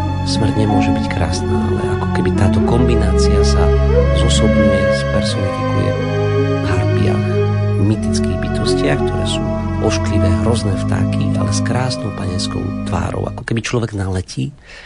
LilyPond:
<<
  \new Staff \with { instrumentName = "Violin section" } { \time 4/4 \key fis \dorian \tempo 4 = 90 << { r1 | r4 g'''2.~ | g'''2.~ g'''8 r8 | r4 d'''2.~ |
d'''2.~ d'''8 r8 | } \\ { r1 | cis'''1~ | cis'''2.~ cis'''8 r8 | cis'''1~ |
cis'''2.~ cis'''8 r8 | } >> }
  \new Staff \with { instrumentName = "Celesta" } { \time 4/4 \key fis \dorian r4 fis''2. | r1 | r1 | r4. gis''2~ gis''8~ |
gis''8 r8 <dis'' bis''>2. | }
  \new Staff \with { instrumentName = "Violin section" } { \time 4/4 \key fis \dorian a''1 | e''1 | dis''1 | e''1~ |
e''4 dis''2~ dis''8 r8 | }
  \new Staff \with { instrumentName = "Viola section" } { \time 4/4 \key fis \dorian cis'2 fis'4. e'8 | gis'2 cis''2 | bis'4 gis'4 fis'4 gis'8 r8 | fis'2 e'2 |
bis2.~ bis8 r8 | }
  \new Staff \with { instrumentName = "Cello section" } { \time 4/4 \key fis \dorian fis8 gis8 a8 fis8 a8 gis8 fis8 a8 | e8 fis8 gis4 e8 a8 gis4 | bis4 bis8 cis'8 dis'8 gis4. | a8 a8 cis'8 a8 a8 gis8 a4 |
gis2.~ gis8 r8 | }
  \new Staff \with { instrumentName = "Double bass section" } { \clef bass \time 4/4 \key fis \dorian fis,,1 | cis,1 | gis,,1 | fis,,1 |
gis,,2.~ gis,,8 r8 | }
>>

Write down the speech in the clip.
Smrť nemôže byť krásna, ale ako keby táto kombinácia sa zosobňuje, spersonifikuje v harpiach, mytických bytostiach, ktoré sú ošklivé, hrozné vtáky, ale s krásnou panenskou tvárou. Ako keby človek naletí